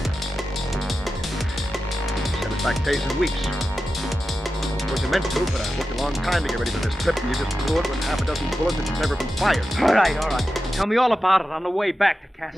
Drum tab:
CC |------------------------------------------------|------------------------------------------------|------------------------------------------------|------------------------------------------------|
HH |x-----x-----x-----x-----x-----x-----x-----o-----|x-----x-----x-----x-----x-----x-----x-----o-----|x-----x-----x-----x-----x-----x-----x-----o-----|x-----x-----x-----x-----x-----x-----x-----o-----|
TB |---x--x-----------x--------x--x--------x--x-----|---x--x-----------x--------x--x--------x--x-----|---x--x-----------x--------x--x--------x--x-----|---x--x--------x--x--------x--x--------x--x-----|
SD |------------o-----------------------o--------o--|------------o--------------o-----o--o--o-----o--|------------o-----------------------o--------o--|------------o-----o--------o-----o--o---o---o---|
BD |o-----------------------------o--------o--------|o-----o-----------------------o-----------------|o-----------------------------o--------o--------|o-----o-----------------------o-----------------|

CC |x-----------------------------------------------|------------------------------------------------|------------------------------------------------|------------------------------------------------|
HH |x-----x-----x-----x-----x-----x-----x-----o-----|x-----x-----x-----x-----x-----x-----x-----o-----|x-----x-----x-----x-----x-----x-----x-----o-----|x-----x-----x-----x-----x-----x-----x-----o-----|
TB |---x--x-----------x--------x--x--------x--x-----|---x--x-----------x--------x--x--------x--x-----|---x--x-----------x--------x--x--------x--x-----|---x--x-----------x--------x--x--------x--x-----|
SD |------------o-----------------------o--------o--|------------o--------------o-----o--o--o-----o--|------------o-----------------------o--------o--|------------o--------------o-----o--o--o--------|
BD |o-----------------------------o--------o--------|o-----o-----------------------o-----------------|o-----------------------------o--------o--------|o-----o-----------------------o-----------------|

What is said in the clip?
Here. You set us back days and weeks. I suppose you meant to, but I've worked a long time to get ready for this trip, and you just blew it with half a dozen bullets that should never have been fired. All right, all right. Tell me all about it on the way back to Cass's.